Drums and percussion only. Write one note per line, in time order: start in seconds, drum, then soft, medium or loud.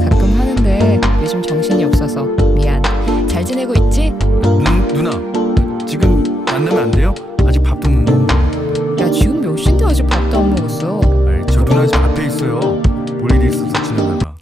0.11 kick loud
0.11 closed hi-hat medium
0.11 crash loud
0.57 closed hi-hat medium
0.81 closed hi-hat medium
1.03 clap loud
1.03 closed hi-hat medium
1.26 closed hi-hat soft
1.48 closed hi-hat medium
1.71 closed hi-hat medium
1.93 kick loud
1.93 closed hi-hat medium
2.38 kick medium
2.38 closed hi-hat medium
2.62 closed hi-hat medium
2.85 clap loud
2.85 closed hi-hat medium
3.08 closed hi-hat soft
3.30 closed hi-hat medium
3.53 closed hi-hat medium
3.75 kick loud
3.75 closed hi-hat medium
4.21 closed hi-hat medium
4.44 closed hi-hat medium
4.66 clap loud
4.66 closed hi-hat medium
4.89 closed hi-hat soft
5.12 closed hi-hat medium
5.35 closed hi-hat medium
5.57 kick loud
5.57 closed hi-hat medium
5.80 closed hi-hat soft
6.03 kick loud
6.03 closed hi-hat medium
6.25 closed hi-hat medium
6.48 clap loud
6.48 closed hi-hat medium
6.71 closed hi-hat soft
6.93 kick medium
6.93 closed hi-hat medium
7.16 closed hi-hat medium
7.39 kick loud
7.39 closed hi-hat medium
7.85 closed hi-hat medium
8.07 closed hi-hat medium
8.30 clap loud
8.30 closed hi-hat medium
8.53 closed hi-hat soft
8.75 closed hi-hat medium
8.98 closed hi-hat medium
9.21 kick loud
9.21 closed hi-hat medium
9.66 kick medium
9.66 closed hi-hat medium
9.90 closed hi-hat medium
10.12 clap loud
10.12 closed hi-hat medium
10.35 closed hi-hat soft
10.57 closed hi-hat medium
10.80 closed hi-hat medium
11.02 kick loud
11.02 closed hi-hat medium
11.48 closed hi-hat medium
11.71 closed hi-hat soft
11.93 clap loud
11.93 closed hi-hat medium
12.16 closed hi-hat soft
12.39 closed hi-hat medium
12.62 closed hi-hat medium
12.84 kick loud
12.84 closed hi-hat medium
13.07 closed hi-hat soft
13.29 kick loud
13.29 closed hi-hat medium
13.53 closed hi-hat medium
13.75 clap loud
13.75 closed hi-hat medium
13.98 closed hi-hat soft
14.20 closed hi-hat medium